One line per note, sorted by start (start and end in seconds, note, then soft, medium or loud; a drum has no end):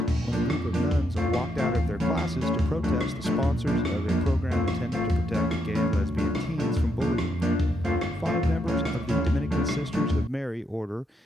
0.08 0.43 A#1 loud
0.08 kick loud
0.08 crash loud
0.32 0.42 F3 medium
0.32 0.42 A#3 medium
0.32 0.42 D4 medium
0.32 closed hi-hat loud
0.49 0.85 F2 loud
0.49 cross-stick loud
0.49 closed hi-hat medium
0.73 0.83 F3 medium
0.73 0.84 A#3 medium
0.73 0.84 D4 medium
0.73 closed hi-hat loud
0.91 1.27 F1 loud
0.91 kick loud
0.91 closed hi-hat medium
1.16 1.26 A3 medium
1.16 1.26 C4 medium
1.16 1.26 F4 medium
1.16 closed hi-hat medium
1.33 1.54 A1 medium
1.33 cross-stick loud
1.33 closed hi-hat medium
1.57 1.73 G#1 medium
1.57 1.67 A3 medium
1.57 1.68 C4 medium
1.57 1.68 F4 medium
1.57 closed hi-hat medium
1.75 2.11 A1 loud
1.75 kick loud
1.75 closed hi-hat medium
2.00 2.09 E3 medium
2.00 2.10 A3 medium
2.00 2.10 C#4 loud
2.00 closed hi-hat loud
2.16 2.52 E2 loud
2.16 cross-stick loud
2.16 closed hi-hat medium
2.41 2.51 E3 medium
2.41 2.51 A3 medium
2.41 2.51 C#4 loud
2.41 closed hi-hat loud
2.59 2.95 D2 loud
2.59 kick loud
2.59 closed hi-hat medium
2.83 2.93 F3 medium
2.83 2.93 A3 medium
2.83 2.93 D4 medium
2.83 closed hi-hat medium
3.00 3.22 C2 medium
3.00 cross-stick loud
3.00 closed hi-hat medium
3.24 3.40 A1 medium
3.24 3.34 F3 medium
3.24 3.35 A3 medium
3.24 3.35 D4 loud
3.24 closed hi-hat loud
3.43 3.78 A#1 loud
3.43 kick loud
3.43 closed hi-hat medium
3.66 3.76 F3 medium
3.66 3.76 A#3 medium
3.66 3.77 D4 loud
3.66 closed hi-hat loud
3.83 4.20 F2 loud
3.83 cross-stick loud
3.83 closed hi-hat medium
4.08 4.18 F3 medium
4.08 4.18 A#3 medium
4.08 4.18 D4 medium
4.08 closed hi-hat loud
4.26 4.62 F1 loud
4.26 kick loud
4.26 closed hi-hat medium
4.50 4.60 A3 medium
4.50 4.60 C4 medium
4.50 4.61 F4 medium
4.50 closed hi-hat medium
4.67 4.89 A1 medium
4.67 cross-stick loud
4.67 closed hi-hat medium
4.92 5.07 G#1 medium
4.92 5.02 A3 medium
4.92 5.02 C4 medium
4.92 5.03 F4 medium
4.92 closed hi-hat medium
5.09 5.46 A1 loud
5.09 kick loud
5.09 closed hi-hat medium
5.34 5.43 E3 medium
5.34 5.44 A3 medium
5.34 5.44 C#4 medium
5.34 closed hi-hat medium
5.51 5.87 E2 loud
5.51 cross-stick loud
5.51 closed hi-hat medium
5.75 5.85 E3 medium
5.75 5.85 A3 loud
5.75 5.85 C#4 loud
5.75 closed hi-hat loud
5.93 6.29 D2 loud
5.93 kick loud
5.93 closed hi-hat medium
6.17 6.27 F3 medium
6.17 6.27 A3 medium
6.17 6.27 D4 medium
6.17 closed hi-hat medium
6.34 6.56 C2 medium
6.34 cross-stick loud
6.34 closed hi-hat medium
6.58 6.74 A#1 medium
6.58 6.68 F3 medium
6.58 6.69 A3 medium
6.58 6.69 D4 medium
6.58 closed hi-hat loud
6.77 7.12 A#1 loud
6.77 kick loud
6.77 closed hi-hat medium
7.00 7.10 F3 medium
7.00 7.10 A#3 medium
7.00 7.11 D4 medium
7.00 closed hi-hat medium
7.18 7.54 F2 medium
7.18 cross-stick loud
7.18 closed hi-hat medium
7.41 7.52 F3 medium
7.41 7.52 A#3 loud
7.41 7.52 D4 loud
7.41 closed hi-hat loud
7.59 7.95 F1 loud
7.59 kick loud
7.59 closed hi-hat medium
7.84 7.94 A3 medium
7.84 7.94 C4 medium
7.84 7.94 F4 loud
7.84 closed hi-hat medium
8.01 8.22 G1 medium
8.01 cross-stick loud
8.01 closed hi-hat medium
8.25 8.41 A1 loud
8.25 8.35 A3 medium
8.25 8.35 C4 medium
8.25 8.36 F4 loud
8.25 closed hi-hat medium
8.43 8.79 A1 loud
8.43 kick loud
8.43 closed hi-hat medium
8.67 8.77 E3 medium
8.67 8.77 A3 medium
8.67 8.77 C#4 medium
8.67 closed hi-hat medium
8.85 9.10 C#2 loud
8.85 cross-stick loud
8.85 closed hi-hat medium
9.08 9.25 D#2 loud
9.08 9.19 E3 medium
9.08 9.19 A3 medium
9.08 9.19 C#4 loud
9.08 closed hi-hat loud
9.26 9.62 D2 loud
9.26 kick loud
9.26 closed hi-hat medium
9.51 9.60 F3 medium
9.51 9.61 A3 medium
9.51 9.61 D4 medium
9.51 closed hi-hat medium
9.68 9.90 C2 medium
9.68 cross-stick loud
9.68 closed hi-hat medium
9.93 10.08 A1 medium
9.93 10.02 F3 medium
9.93 10.03 A3 loud
9.93 10.03 D4 loud
9.93 closed hi-hat loud
10.09 10.28 A#1 loud
10.09 kick loud
10.09 closed hi-hat medium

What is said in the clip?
when a group of nuns walked out of their classes to protest the sponsors of a program intended to protect gay and lesbian teens from bullying. Five members of the Dominican Sisters of Mary Order